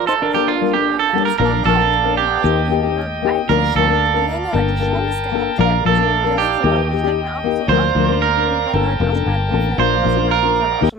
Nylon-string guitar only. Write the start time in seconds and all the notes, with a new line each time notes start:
0.34 A#3 D4 A4, muted nylon-string guitar stroke
0.61 G3 A#3 D4 A4
0.73 A#3 D4 A4
1.13 G3 A#3 D4 A4
1.39 F3 A#3 D4 A#4
1.65 F3 A#3 D4 A#4
1.77 A#3 D4 A#4
2.03 A#3 D4 A#4
2.43 A#3 D#4 G4
2.69 A#3 D#4 G4
2.83 D#4 G4
3.22 A#3 D#4 G4
3.48 F3 A#3 D4 A#4
3.75 F3 A#3 D4 A#4
3.88 A#3 D4 A#4
4.14 A#3 D4 A#4
4.52 A#3 D4 A4
4.79 A#3 D4 A4
4.93 D4 A4
5.32 A#3 D4 A4
5.58 F3 A#3 D4 A#4
5.84 F3 A#3 D4 A#4
5.97 A#3 D4 A#4
6.24 A#3 D4 A#4
6.63 A#3 D#4 G4
6.92 D#4 G4
7.04 D#4 G4
7.44 A#3 D#4 G4
7.70 F3 A#3 D4 A#4
7.95 F3 A#3 D4 A#4
8.09 A#3 D4 A#4
8.37 A#3 D4
8.74 A#3 D4 A4
9.00 A#3 D4 A4
9.12 D4 A4
9.50 A#3 D4 A4
9.78 F3 A#3 D4 F4
10.03 F3 A#3 D4
10.16 A#3 D4 F4
10.43 A#3 D4 F4
10.81 D#3 A#3 D#4 G4